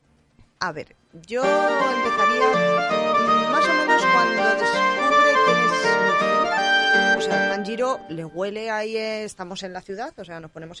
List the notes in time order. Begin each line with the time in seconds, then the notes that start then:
1.42 G3 A#3 D4 G4
1.66 A#3 D4 G4 A#4
1.79 G3 A#3 D4 G4 C5
2.03 A#3 D4 G4 D5
2.16 D3 A3 D4 A4 D5
2.40 A3 D4 A4 C5
2.53 D3 F3 A3 D4 A4 D5
2.76 A3 D4 A4 F5
2.89 D#3 G3 A#3 D#4 A#4 D#5
3.13 G3 D#4 A#4 D5
3.26 D#3 G3 A#3 D#4 A#4 D#5
3.50 G3 D#4 A#4 D5
3.62 G3 C4 F4 G4 C5
3.86 C4 F4 G4 A#4
3.99 F3 G3 C4 F4 G4 C5
4.23 C4 F4 G4
4.36 G3 A#3 D4 G4
4.59 A#3 D4 G4 A#4
4.73 G3 A#3 D4 G4 C5
4.97 A#3 D4 G4 D5
5.09 D3 A3 D4 A4 D5
5.33 A3 D4 A4 C5
5.46 D3 F3 A3 D4 A4 D5
5.70 A3 D4 A4 C5
5.82 D#3 G3 A#3 D#4 A#4
6.06 G3 D#4 A#4 D5
6.20 D#3 G3 A#3 D#4 A#4 D#5
6.43 G3 D#4 A#4 F5
6.52 A5
6.57 A#3 D4 G4 A4 G5
6.80 D4 G4 A4
6.93 G3 A#3 D4 G4 A4
7.17 D4 G4 A4
7.30 G3 A#3 D4 G4 A4 G5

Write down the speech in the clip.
A ver, yo empezaría mm, más o menos cuando descubre quién es Muzen. O sea, Tanjiro le huele ahí, eh, estamos en la ciudad, o sea, nos ponemos